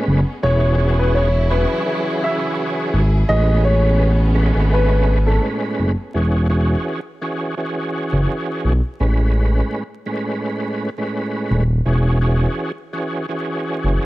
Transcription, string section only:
0, 0, Header, 1, 2, 480
1, 0, Start_track
1, 0, Key_signature, 4, "major"
1, 0, Tempo, 714286
1, 290, Time_signature, 4, 2, 24, 8
1, 9442, End_track
2, 0, Start_track
2, 0, Title_t, "String section"
2, 0, Program_c, 0, 48
2, 0, Note_on_c, 0, 47, 85
2, 0, Note_on_c, 0, 59, 74
2, 0, Note_on_c, 0, 61, 84
2, 0, Note_on_c, 0, 68, 69
2, 261, Note_off_c, 0, 68, 0
2, 265, Note_off_c, 0, 47, 0
2, 265, Note_off_c, 0, 59, 0
2, 265, Note_off_c, 0, 61, 0
2, 299, Note_on_c, 0, 49, 85
2, 299, Note_on_c, 0, 54, 79
2, 299, Note_on_c, 0, 64, 92
2, 299, Note_on_c, 0, 68, 78
2, 2195, Note_off_c, 0, 49, 0
2, 2195, Note_off_c, 0, 54, 0
2, 2195, Note_off_c, 0, 64, 0
2, 2209, Note_on_c, 0, 47, 82
2, 2209, Note_on_c, 0, 61, 87
2, 2210, Note_on_c, 0, 59, 85
2, 4107, Note_off_c, 0, 68, 0
2, 4110, Note_off_c, 0, 47, 0
2, 4110, Note_off_c, 0, 61, 0
2, 4111, Note_off_c, 0, 59, 0
2, 9442, End_track
0, 0, End_of_file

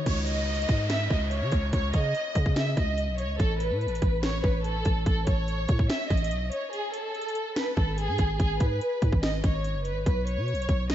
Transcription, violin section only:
0, 0, Header, 1, 2, 480
1, 0, Start_track
1, 0, Key_signature, 4, "minor"
1, 0, Tempo, 416667
1, 73, Time_signature, 4, 2, 24, 8
1, 12610, End_track
2, 0, Start_track
2, 0, Title_t, "Violin section"
2, 0, Program_c, 0, 48
2, 68, Note_on_c, 0, 73, 80
2, 259, Note_off_c, 0, 73, 0
2, 309, Note_on_c, 0, 75, 85
2, 987, Note_off_c, 0, 75, 0
2, 1031, Note_on_c, 0, 76, 95
2, 1221, Note_off_c, 0, 76, 0
2, 1277, Note_on_c, 0, 75, 79
2, 1464, Note_off_c, 0, 75, 0
2, 1511, Note_on_c, 0, 73, 87
2, 1963, Note_off_c, 0, 73, 0
2, 1998, Note_on_c, 0, 73, 94
2, 2185, Note_off_c, 0, 73, 0
2, 2232, Note_on_c, 0, 75, 90
2, 2909, Note_off_c, 0, 75, 0
2, 2959, Note_on_c, 0, 76, 83
2, 3146, Note_off_c, 0, 76, 0
2, 3193, Note_on_c, 0, 75, 75
2, 3644, Note_off_c, 0, 75, 0
2, 3668, Note_on_c, 0, 73, 82
2, 3859, Note_off_c, 0, 73, 0
2, 3911, Note_on_c, 0, 69, 97
2, 4101, Note_off_c, 0, 69, 0
2, 4151, Note_on_c, 0, 71, 85
2, 4829, Note_off_c, 0, 71, 0
2, 4874, Note_on_c, 0, 73, 95
2, 5063, Note_off_c, 0, 73, 0
2, 5113, Note_on_c, 0, 71, 79
2, 5302, Note_off_c, 0, 71, 0
2, 5354, Note_on_c, 0, 69, 94
2, 5804, Note_off_c, 0, 69, 0
2, 5842, Note_on_c, 0, 69, 94
2, 6027, Note_off_c, 0, 69, 0
2, 6070, Note_on_c, 0, 73, 82
2, 6748, Note_off_c, 0, 73, 0
2, 6798, Note_on_c, 0, 76, 85
2, 6985, Note_off_c, 0, 76, 0
2, 7029, Note_on_c, 0, 75, 74
2, 7482, Note_off_c, 0, 75, 0
2, 7514, Note_on_c, 0, 73, 79
2, 7702, Note_off_c, 0, 73, 0
2, 7750, Note_on_c, 0, 68, 95
2, 7940, Note_off_c, 0, 68, 0
2, 7994, Note_on_c, 0, 69, 88
2, 8670, Note_off_c, 0, 69, 0
2, 8712, Note_on_c, 0, 71, 85
2, 8901, Note_off_c, 0, 71, 0
2, 8950, Note_on_c, 0, 69, 78
2, 9140, Note_off_c, 0, 69, 0
2, 9197, Note_on_c, 0, 68, 95
2, 9646, Note_off_c, 0, 68, 0
2, 9672, Note_on_c, 0, 68, 96
2, 9862, Note_off_c, 0, 68, 0
2, 9911, Note_on_c, 0, 71, 84
2, 10588, Note_off_c, 0, 71, 0
2, 10633, Note_on_c, 0, 75, 89
2, 10822, Note_off_c, 0, 75, 0
2, 10879, Note_on_c, 0, 73, 71
2, 11327, Note_off_c, 0, 73, 0
2, 11346, Note_on_c, 0, 71, 85
2, 11538, Note_off_c, 0, 71, 0
2, 11596, Note_on_c, 0, 71, 84
2, 11784, Note_off_c, 0, 71, 0
2, 11834, Note_on_c, 0, 73, 80
2, 12510, Note_off_c, 0, 73, 0
2, 12558, Note_on_c, 0, 75, 91
2, 12610, Note_off_c, 0, 75, 0
2, 12610, End_track
0, 0, End_of_file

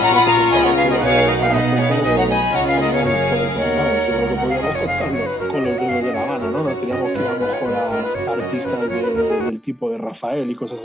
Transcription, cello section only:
0, 0, Header, 1, 2, 480
1, 0, Start_track
1, 0, Key_signature, 6, "major"
1, 0, Tempo, 503356
1, 982, Time_signature, 4, 2, 24, 8
1, 2426, Tempo, 519031
1, 4826, Tempo, 500835
1, 9001, End_track
2, 0, Start_track
2, 0, Title_t, "Cello section"
2, 0, Program_c, 0, 48
2, 18, Note_on_c, 0, 46, 94
2, 495, Note_on_c, 0, 49, 90
2, 498, Note_off_c, 0, 46, 0
2, 969, Note_off_c, 0, 49, 0
2, 972, Note_on_c, 0, 47, 88
2, 1456, Note_off_c, 0, 47, 0
2, 1458, Note_on_c, 0, 59, 85
2, 1939, Note_on_c, 0, 47, 80
2, 1940, Note_off_c, 0, 59, 0
2, 2415, Note_off_c, 0, 47, 0
2, 2424, Note_on_c, 0, 49, 77
2, 2895, Note_off_c, 0, 49, 0
2, 2902, Note_on_c, 0, 42, 77
2, 3384, Note_on_c, 0, 39, 73
2, 3387, Note_off_c, 0, 42, 0
2, 3859, Note_off_c, 0, 39, 0
2, 3865, Note_on_c, 0, 37, 77
2, 4337, Note_off_c, 0, 37, 0
2, 4348, Note_on_c, 0, 41, 72
2, 4822, Note_on_c, 0, 42, 47
2, 4826, Note_off_c, 0, 41, 0
2, 4899, Note_off_c, 0, 42, 0
2, 5068, Note_on_c, 0, 42, 40
2, 5144, Note_off_c, 0, 42, 0
2, 5304, Note_on_c, 0, 42, 46
2, 5381, Note_off_c, 0, 42, 0
2, 5549, Note_on_c, 0, 42, 49
2, 5625, Note_off_c, 0, 42, 0
2, 5784, Note_on_c, 0, 42, 44
2, 5860, Note_off_c, 0, 42, 0
2, 6034, Note_on_c, 0, 42, 41
2, 6111, Note_off_c, 0, 42, 0
2, 6276, Note_on_c, 0, 42, 44
2, 6352, Note_off_c, 0, 42, 0
2, 6510, Note_on_c, 0, 42, 43
2, 6587, Note_off_c, 0, 42, 0
2, 6753, Note_on_c, 0, 44, 48
2, 6830, Note_off_c, 0, 44, 0
2, 6996, Note_on_c, 0, 44, 43
2, 7073, Note_off_c, 0, 44, 0
2, 7240, Note_on_c, 0, 44, 45
2, 7316, Note_off_c, 0, 44, 0
2, 7476, Note_on_c, 0, 44, 49
2, 7553, Note_off_c, 0, 44, 0
2, 7720, Note_on_c, 0, 42, 47
2, 7797, Note_off_c, 0, 42, 0
2, 7952, Note_on_c, 0, 42, 46
2, 8029, Note_off_c, 0, 42, 0
2, 8190, Note_on_c, 0, 42, 43
2, 8267, Note_off_c, 0, 42, 0
2, 8429, Note_on_c, 0, 42, 48
2, 8506, Note_off_c, 0, 42, 0
2, 8665, Note_on_c, 0, 39, 48
2, 8741, Note_off_c, 0, 39, 0
2, 8902, Note_on_c, 0, 39, 41
2, 8979, Note_off_c, 0, 39, 0
2, 9001, End_track
0, 0, End_of_file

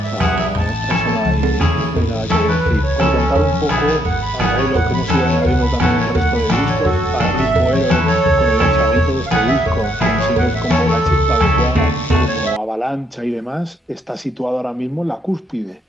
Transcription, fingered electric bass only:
0, 0, Header, 1, 2, 480
1, 0, Start_track
1, 0, Key_signature, 3, "major"
1, 0, Tempo, 349854
1, 763, Time_signature, 4, 2, 24, 8
1, 17238, End_track
2, 0, Start_track
2, 0, Title_t, "Fingered electric bass"
2, 0, Program_c, 0, 33
2, 0, Note_on_c, 0, 44, 90
2, 189, Note_off_c, 0, 44, 0
2, 280, Note_on_c, 0, 35, 84
2, 666, Note_off_c, 0, 35, 0
2, 761, Note_on_c, 0, 33, 100
2, 1531, Note_off_c, 0, 33, 0
2, 1718, Note_on_c, 0, 37, 88
2, 2105, Note_off_c, 0, 37, 0
2, 2201, Note_on_c, 0, 40, 80
2, 2587, Note_off_c, 0, 40, 0
2, 2689, Note_on_c, 0, 33, 98
2, 3072, Note_off_c, 0, 33, 0
2, 3172, Note_on_c, 0, 40, 94
2, 3553, Note_off_c, 0, 40, 0
2, 3647, Note_on_c, 0, 37, 89
2, 4030, Note_off_c, 0, 37, 0
2, 4115, Note_on_c, 0, 37, 83
2, 4503, Note_off_c, 0, 37, 0
2, 4598, Note_on_c, 0, 28, 99
2, 4985, Note_off_c, 0, 28, 0
2, 5072, Note_on_c, 0, 35, 101
2, 5461, Note_off_c, 0, 35, 0
2, 5557, Note_on_c, 0, 32, 97
2, 5944, Note_off_c, 0, 32, 0
2, 6023, Note_on_c, 0, 32, 88
2, 6416, Note_off_c, 0, 32, 0
2, 6516, Note_on_c, 0, 33, 105
2, 6904, Note_off_c, 0, 33, 0
2, 6990, Note_on_c, 0, 40, 102
2, 7381, Note_off_c, 0, 40, 0
2, 7475, Note_on_c, 0, 37, 94
2, 7863, Note_off_c, 0, 37, 0
2, 7952, Note_on_c, 0, 33, 85
2, 8342, Note_off_c, 0, 33, 0
2, 8440, Note_on_c, 0, 38, 100
2, 8827, Note_off_c, 0, 38, 0
2, 8931, Note_on_c, 0, 33, 96
2, 9313, Note_off_c, 0, 33, 0
2, 9399, Note_on_c, 0, 42, 91
2, 9594, Note_off_c, 0, 42, 0
2, 9646, Note_on_c, 0, 28, 80
2, 9862, Note_off_c, 0, 28, 0
2, 9896, Note_on_c, 0, 30, 76
2, 10108, Note_off_c, 0, 30, 0
2, 10128, Note_on_c, 0, 32, 89
2, 10343, Note_off_c, 0, 32, 0
2, 10360, Note_on_c, 0, 33, 97
2, 10747, Note_off_c, 0, 33, 0
2, 10843, Note_on_c, 0, 40, 93
2, 11229, Note_off_c, 0, 40, 0
2, 11328, Note_on_c, 0, 37, 91
2, 11711, Note_off_c, 0, 37, 0
2, 11808, Note_on_c, 0, 37, 86
2, 12191, Note_off_c, 0, 37, 0
2, 12290, Note_on_c, 0, 28, 104
2, 12673, Note_off_c, 0, 28, 0
2, 12769, Note_on_c, 0, 35, 102
2, 13152, Note_off_c, 0, 35, 0
2, 13256, Note_on_c, 0, 32, 91
2, 13636, Note_off_c, 0, 32, 0
2, 13739, Note_on_c, 0, 32, 88
2, 14117, Note_off_c, 0, 32, 0
2, 14221, Note_on_c, 0, 33, 107
2, 14598, Note_off_c, 0, 33, 0
2, 14686, Note_on_c, 0, 40, 102
2, 15069, Note_off_c, 0, 40, 0
2, 15172, Note_on_c, 0, 37, 97
2, 15553, Note_off_c, 0, 37, 0
2, 15645, Note_on_c, 0, 37, 93
2, 16029, Note_off_c, 0, 37, 0
2, 16122, Note_on_c, 0, 38, 93
2, 16301, Note_off_c, 0, 38, 0
2, 16596, Note_on_c, 0, 38, 96
2, 16778, Note_off_c, 0, 38, 0
2, 17238, End_track
0, 0, End_of_file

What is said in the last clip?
O sea, no, eso no hay, no hay nada que decir. Por contar un poco a raíz de lo que hemos ido añadiendo también en el resto de discos. Ahora mismo Héroes, con el lanzamiento de este disco, con singles como La Chispa Adecuada, como Avalancha y demás, está situado ahora mismo en la cúspide.